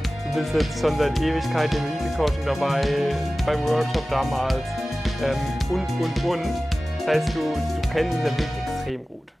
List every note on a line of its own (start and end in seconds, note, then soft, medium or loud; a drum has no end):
0.00 1.15 D#3 medium
0.00 2.24 B3 medium
0.00 1.13 A#4 medium
0.04 0.29 G#1 loud
0.04 0.18 G#2 medium
0.04 0.18 D#3 medium
0.04 1.15 G#3 medium
0.04 1.14 B3 medium
0.04 3.35 F4 medium
0.04 1.14 A#4 medium
0.04 1.14 F5 loud
0.04 0.35 F5 loud
0.04 kick loud
0.04 closed hi-hat medium
0.19 closed hi-hat soft
0.32 0.46 B3 medium
0.32 0.46 F4 medium
0.32 0.46 A#4 loud
0.32 0.90 D#5 medium
0.32 closed hi-hat medium
0.47 0.59 G#1 loud
0.47 0.53 F4 soft
0.47 0.53 A#4 soft
0.47 closed hi-hat soft
0.60 kick loud
0.60 snare loud
0.74 0.88 B3 medium
0.74 0.88 F4 medium
0.74 0.88 A#4 medium
0.74 closed hi-hat soft
0.87 1.12 B1 loud
0.87 1.02 G#2 medium
0.87 1.02 D#3 medium
0.87 1.74 G#5 loud
0.87 open hi-hat medium
1.02 1.15 B3 medium
1.02 1.15 F4 medium
1.02 1.16 A#4 medium
1.02 closed hi-hat medium
1.15 1.40 C#2 loud
1.15 2.26 C#3 medium
1.15 1.30 C#3 medium
1.15 2.26 F3 medium
1.15 2.26 G#3 medium
1.15 1.29 G#3 medium
1.15 2.26 F4 medium
1.15 2.26 C#5 loud
1.15 2.26 G#5 loud
1.15 kick loud
1.15 closed hi-hat medium
1.43 1.68 B2 medium
1.43 1.57 B3 medium
1.43 1.57 D#4 medium
1.43 1.57 F4 loud
1.43 closed hi-hat medium
1.58 1.64 D#4 soft
1.58 1.64 F4 soft
1.58 snare soft
1.58 closed hi-hat medium
1.72 1.84 C#3 loud
1.72 2.25 F5 medium
1.72 kick loud
1.72 snare loud
1.87 closed hi-hat soft
1.99 2.12 C#2 medium
1.99 2.13 B3 loud
1.99 2.13 D#4 loud
1.99 2.13 F4 loud
1.99 open hi-hat medium
2.12 2.28 C#2 medium
2.12 closed hi-hat medium
2.27 2.51 D#2 loud
2.27 4.48 D#3 medium
2.27 2.41 D#3 medium
2.27 4.48 F#3 medium
2.27 5.58 A#3 medium
2.27 3.38 C#4 medium
2.27 3.37 F4 medium
2.27 3.37 C#5 loud
2.27 2.55 C#5 medium
2.27 3.37 G#5 loud
2.27 kick loud
2.27 closed hi-hat medium
2.42 closed hi-hat soft
2.55 2.68 F#3 medium
2.55 2.68 C#4 medium
2.55 2.69 F4 loud
2.55 3.42 F5 medium
2.55 closed hi-hat medium
2.69 2.93 D#3 loud
2.69 2.75 C#4 soft
2.69 2.75 F4 soft
2.69 closed hi-hat medium
2.83 kick loud
2.83 snare loud
2.97 3.10 F#3 medium
2.97 3.10 C#4 medium
2.97 3.10 F4 medium
2.97 closed hi-hat soft
3.10 3.35 D#2 medium
3.10 3.24 D#3 medium
3.10 open hi-hat medium
3.25 3.38 F#3 medium
3.25 3.38 C#4 medium
3.25 3.38 F4 medium
3.25 closed hi-hat medium
3.39 3.51 B1 medium
3.39 3.52 B2 medium
3.39 3.52 F#3 medium
3.39 5.59 B3 medium
3.39 4.48 F#4 medium
3.39 4.49 F#4 medium
3.39 4.48 D#5 medium
3.39 3.95 F#5 loud
3.39 4.48 A#5 medium
3.39 kick loud
3.39 closed hi-hat medium
3.53 3.64 B1 loud
3.53 closed hi-hat soft
3.66 3.90 B2 medium
3.66 3.79 A#3 medium
3.66 3.79 C#4 medium
3.66 3.79 D#4 medium
3.66 closed hi-hat medium
3.80 3.86 C#4 soft
3.80 3.86 D#4 medium
3.80 closed hi-hat medium
3.94 4.34 F#5 medium
3.94 kick loud
3.94 snare loud
4.09 4.20 B1 medium
4.09 closed hi-hat soft
4.22 4.34 B1 loud
4.22 4.35 A#3 loud
4.22 4.35 C#4 loud
4.22 4.35 D#4 loud
4.22 open hi-hat medium
4.35 4.48 F#1 medium
4.35 closed hi-hat soft
4.49 4.74 G#1 loud
4.49 4.63 G#2 medium
4.49 5.59 D#3 medium
4.49 4.63 D#3 medium
4.49 6.70 G#3 medium
4.49 5.60 F4 medium
4.49 5.59 F4 medium
4.49 5.59 D#5 medium
4.49 4.79 F5 loud
4.49 5.59 G#5 loud
4.49 kick loud
4.49 closed hi-hat medium
4.65 closed hi-hat soft
4.77 4.91 A#3 medium
4.77 4.91 B3 medium
4.77 4.91 F4 loud
4.77 5.35 D#5 loud
4.77 closed hi-hat medium
4.92 5.03 G#1 loud
4.92 4.97 B3 soft
4.92 4.97 F4 soft
4.92 closed hi-hat medium
5.05 5.29 G#1 medium
5.05 kick loud
5.05 snare loud
5.18 5.32 A#3 medium
5.18 5.32 B3 medium
5.18 5.32 F4 medium
5.18 closed hi-hat soft
5.32 5.56 B1 loud
5.32 5.46 G#2 medium
5.32 5.46 D#3 medium
5.32 6.13 G#5 loud
5.32 open hi-hat medium
5.46 5.60 A#3 medium
5.46 5.60 B3 medium
5.46 5.60 F4 medium
5.46 closed hi-hat medium
5.60 5.85 C#2 loud
5.60 5.74 C#3 medium
5.60 6.71 C#3 medium
5.60 6.71 F3 medium
5.60 5.74 G#3 medium
5.60 6.71 B3 medium
5.60 6.70 C#4 medium
5.60 6.70 B4 medium
5.60 7.81 F5 medium
5.60 6.70 F5 medium
5.60 kick loud
5.60 closed hi-hat medium
5.88 6.12 B2 medium
5.88 6.01 B3 medium
5.88 6.01 D#4 medium
5.88 6.01 F4 medium
5.88 closed hi-hat medium
6.03 6.08 D#4 soft
6.03 6.08 F4 soft
6.03 snare soft
6.03 closed hi-hat medium
6.16 6.28 C#3 loud
6.16 6.69 F5 medium
6.16 kick loud
6.16 snare loud
6.31 closed hi-hat soft
6.44 6.56 C#2 loud
6.44 6.57 B3 loud
6.44 6.57 D#4 medium
6.44 6.58 F4 loud
6.44 open hi-hat medium
6.57 6.70 C#2 medium
6.57 closed hi-hat soft
6.71 6.96 D#2 loud
6.71 8.90 D#3 medium
6.71 6.85 D#3 medium
6.71 7.82 F#3 medium
6.71 6.85 A#3 medium
6.71 7.81 A#3 loud
6.71 7.82 C#4 medium
6.71 7.81 F#4 medium
6.71 8.90 A#4 medium
6.71 7.81 C#5 loud
6.71 7.02 D#5 loud
6.71 kick loud
6.71 closed hi-hat medium
6.86 closed hi-hat soft
6.99 7.12 C#4 medium
6.99 7.12 F4 medium
6.99 7.12 F#4 loud
6.99 7.86 F5 loud
6.99 closed hi-hat medium
7.13 7.37 D#3 loud
7.13 7.19 F4 soft
7.13 7.19 F#4 soft
7.13 closed hi-hat medium
7.27 kick loud
7.27 snare loud
7.41 7.54 C#4 medium
7.41 7.54 F4 medium
7.41 7.55 F#4 medium
7.41 closed hi-hat soft
7.54 7.79 D#2 medium
7.54 7.68 D#3 medium
7.54 7.68 A#3 medium
7.54 open hi-hat medium
7.69 7.82 C#4 medium
7.69 7.82 F4 medium
7.69 7.83 F#4 medium
7.69 closed hi-hat medium
7.83 7.95 B1 loud
7.83 7.97 B2 medium
7.83 8.90 F#3 medium
7.83 7.96 F#3 medium
7.83 8.90 B3 loud
7.83 8.90 B3 medium
7.83 8.90 F#4 medium
7.83 8.90 A#4 medium
7.83 8.90 D#5 loud
7.83 8.39 F#5 medium
7.83 kick loud
7.83 closed hi-hat medium
7.98 8.09 B1 medium
7.98 closed hi-hat soft
8.11 8.35 B2 medium
8.11 8.24 C#4 medium
8.11 8.24 D#4 medium
8.11 8.24 A#4 medium
8.11 closed hi-hat medium
8.25 8.31 D#4 soft
8.25 8.31 A#4 soft
8.25 snare soft
8.25 closed hi-hat soft
8.39 8.62 B1 medium
8.39 8.78 F#5 medium
8.39 kick loud
8.39 snare loud
8.54 closed hi-hat soft
8.67 8.90 F#1 medium
8.67 8.80 C#4 loud
8.67 8.80 D#4 medium
8.67 8.80 A#4 loud
8.67 open hi-hat medium
8.80 closed hi-hat medium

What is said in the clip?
Du bist jetzt schon seit Ewigkeiten im Elite-Coaching dabei, beim Workshop damals ähm, und, und, und. Das heißt, du, du kennst uns ja wirklich extrem gut.